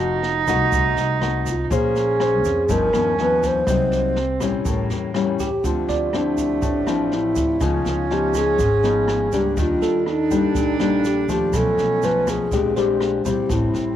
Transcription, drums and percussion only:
0.23 snare
0.47 kick, cross-stick, snare, shaker
0.72 kick, snare, shaker
0.97 snare, shaker
1.21 cross-stick, snare
1.46 kick, snare, shaker
1.71 kick, snare, shaker
1.96 snare, shaker
2.20 cross-stick, snare
2.44 kick, snare, shaker
2.69 kick, snare, shaker
2.93 cross-stick, snare, shaker
3.18 snare
3.43 kick, snare, shaker
3.67 kick, cross-stick, snare, shaker
3.91 snare, shaker
4.16 snare
4.40 kick, cross-stick, snare, shaker
4.65 kick, snare, shaker
4.90 snare, shaker
5.14 cross-stick, snare
5.39 kick, snare, shaker
5.64 kick, snare, shaker
5.88 snare, shaker
6.13 cross-stick, snare
6.38 kick, snare, shaker
6.62 kick, snare, shaker
6.87 cross-stick, snare, shaker
7.12 snare
7.36 kick, snare, shaker
7.61 kick, cross-stick, snare, shaker
7.85 snare, shaker
8.10 snare
8.34 kick, cross-stick, snare, shaker
8.59 kick, snare, shaker
8.83 snare, shaker
9.08 cross-stick, snare
9.32 kick, snare, shaker
9.57 kick, snare, shaker
9.82 snare, shaker
10.06 cross-stick, snare
10.31 kick, snare, shaker
10.55 kick, snare, shaker
10.80 cross-stick, snare, shaker
11.04 snare, shaker
11.29 kick, snare, shaker
11.53 kick, cross-stick, snare, shaker
11.78 snare, shaker
12.02 snare, shaker
12.27 kick, cross-stick, snare, shaker
12.51 kick, snare, shaker
12.76 snare, shaker
13.01 cross-stick, snare
13.25 kick, snare, shaker
13.49 kick, snare, shaker
13.74 snare, shaker

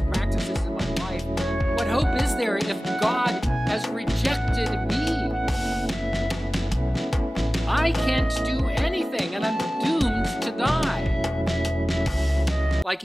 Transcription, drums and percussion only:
0.14 closed hi-hat, darbuka tek
0.37 snare, darbuka tek
0.55 kick, closed hi-hat, darbuka tek
0.79 snare, darbuka tek
0.96 snare, closed hi-hat, darbuka tek
1.19 closed hi-hat, darbuka tek
1.37 snare, closed hi-hat, darbuka tek
1.60 kick, darbuka tek
1.78 closed hi-hat, darbuka tek
2.01 kick, darbuka tek
2.19 kick, closed hi-hat, darbuka tek
2.43 darbuka tek
2.60 snare, closed hi-hat, darbuka tek
2.84 snare, darbuka tek
3.02 snare, closed hi-hat, darbuka tek
3.25 snare, darbuka tek
3.42 kick, closed hi-hat, darbuka tek
3.66 snare, darbuka tek
3.84 closed hi-hat, darbuka tek
4.07 snare, darbuka tek
4.25 snare, closed hi-hat, darbuka tek
4.48 kick, darbuka tek
4.66 closed hi-hat, darbuka tek
4.89 snare, darbuka tek
5.07 closed hi-hat, darbuka tek
5.31 darbuka tek
5.48 kick, open hi-hat, darbuka tek
5.72 darbuka tek
5.89 snare, closed hi-hat, darbuka tek
6.13 snare, darbuka tek
6.30 snare, closed hi-hat, darbuka tek
6.53 snare, closed hi-hat, darbuka tek
6.71 closed hi-hat, darbuka tek
6.94 snare, darbuka tek
7.13 kick, closed hi-hat, darbuka tek
7.35 snare, darbuka tek
7.54 snare, closed hi-hat, darbuka tek
7.77 closed hi-hat, darbuka tek
7.95 snare, closed hi-hat, darbuka tek
8.18 kick, darbuka tek
8.36 closed hi-hat, darbuka tek
8.59 kick, darbuka tek
8.77 kick, closed hi-hat, darbuka tek
9.01 darbuka tek
9.19 snare, closed hi-hat, darbuka tek
9.41 snare, darbuka tek
9.60 snare, closed hi-hat, darbuka tek
9.83 snare, darbuka tek
10.01 kick, closed hi-hat, darbuka tek
10.24 snare, darbuka tek
10.42 closed hi-hat, darbuka tek
10.65 snare, darbuka tek
10.82 snare, closed hi-hat, darbuka tek
11.06 kick, darbuka tek
11.24 closed hi-hat, darbuka tek
11.47 snare, darbuka tek
11.65 closed hi-hat, darbuka tek
11.89 snare, darbuka tek
12.06 kick, open hi-hat, darbuka tek
12.29 darbuka tek
12.47 snare, closed hi-hat, darbuka tek
12.69 snare, darbuka tek

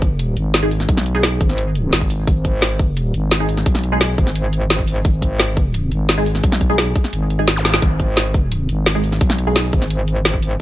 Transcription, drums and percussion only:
0.02 kick, closed hi-hat, shaker
0.19 closed hi-hat
0.37 closed hi-hat, shaker
0.54 snare, closed hi-hat
0.71 open hi-hat, shaker
0.80 snare
0.89 kick, closed hi-hat
0.97 snare, shaker
1.06 closed hi-hat, shaker
1.23 snare, closed hi-hat
1.32 shaker
1.41 kick, closed hi-hat, shaker
1.49 snare
1.58 closed hi-hat
1.75 closed hi-hat, shaker
1.93 snare, closed hi-hat
2.01 kick
2.10 open hi-hat, shaker
2.27 kick, closed hi-hat
2.36 shaker
2.45 kick, closed hi-hat, shaker
2.62 snare, closed hi-hat
2.71 shaker
2.79 kick, closed hi-hat, shaker
2.97 closed hi-hat
3.14 closed hi-hat, shaker
3.31 snare, closed hi-hat
3.49 open hi-hat, shaker
3.57 snare
3.66 kick, closed hi-hat
3.75 snare, shaker
3.83 closed hi-hat, shaker
4.01 snare, closed hi-hat
4.09 shaker
4.18 kick, closed hi-hat, shaker
4.27 snare
4.36 closed hi-hat
4.53 closed hi-hat, shaker
4.70 snare, closed hi-hat
4.79 kick
4.88 open hi-hat, shaker
5.05 kick, closed hi-hat
5.14 shaker
5.22 kick, closed hi-hat, shaker
5.40 snare, closed hi-hat
5.48 shaker
5.57 kick, closed hi-hat, shaker
5.74 closed hi-hat
5.92 closed hi-hat, shaker
6.09 snare, closed hi-hat
6.26 open hi-hat, shaker
6.35 snare
6.44 kick, closed hi-hat
6.52 snare, shaker
6.61 kick, closed hi-hat, shaker
6.78 snare, closed hi-hat
6.87 shaker
6.96 kick, closed hi-hat, shaker
7.04 snare
7.13 closed hi-hat
7.30 closed hi-hat, shaker
7.48 snare, closed hi-hat
7.56 shaker
7.65 snare, open hi-hat, shaker
7.74 snare
7.82 kick, closed hi-hat
7.91 shaker
8.00 kick, closed hi-hat, shaker
8.17 snare, closed hi-hat
8.26 shaker
8.34 kick, closed hi-hat, shaker
8.52 closed hi-hat
8.69 closed hi-hat, shaker
8.86 snare, closed hi-hat
9.04 open hi-hat, shaker
9.12 snare
9.21 kick, closed hi-hat
9.30 snare, shaker
9.38 closed hi-hat, shaker
9.56 snare, closed hi-hat
9.64 shaker
9.73 kick, closed hi-hat, shaker
9.82 snare
9.90 closed hi-hat
10.08 closed hi-hat, shaker
10.25 snare, closed hi-hat
10.34 kick
10.42 open hi-hat, shaker

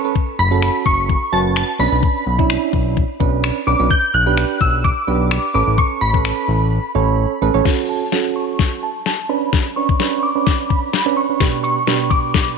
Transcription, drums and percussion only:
0.16 kick
0.62 finger snap
0.86 kick
1.09 kick
1.56 finger snap
2.03 kick
2.39 kick
2.50 finger snap
2.73 kick
2.97 kick
3.20 kick
3.44 finger snap
3.91 kick
4.38 finger snap
4.61 kick
4.85 kick
5.31 finger snap
5.78 kick
6.14 kick
6.25 finger snap
7.65 kick, snare, crash
8.12 snare
8.59 kick, snare
9.06 snare
9.53 kick, snare
9.89 kick
10.00 snare
10.47 kick, snare
10.70 kick
10.94 snare
11.40 kick, snare, closed hi-hat
11.64 closed hi-hat
11.87 snare, closed hi-hat
12.11 kick, closed hi-hat
12.34 kick, snare, closed hi-hat

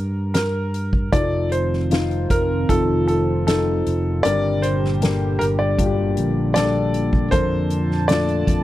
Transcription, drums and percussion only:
0.34 snare, closed hi-hat
0.74 closed hi-hat
0.93 kick
1.13 kick, closed hi-hat
1.52 closed hi-hat
1.73 snare
1.91 snare, closed hi-hat
2.11 closed hi-hat
2.30 kick, closed hi-hat
2.69 kick, closed hi-hat
3.08 closed hi-hat
3.48 snare, closed hi-hat
3.87 closed hi-hat
4.25 closed hi-hat
4.63 closed hi-hat
4.84 snare
5.02 snare, closed hi-hat
5.41 closed hi-hat
5.79 kick, closed hi-hat
6.17 closed hi-hat
6.56 snare, closed hi-hat
6.94 closed hi-hat
7.13 kick
7.32 kick, closed hi-hat
7.70 closed hi-hat
7.91 snare
8.09 snare, closed hi-hat
8.29 closed hi-hat
8.47 kick, closed hi-hat

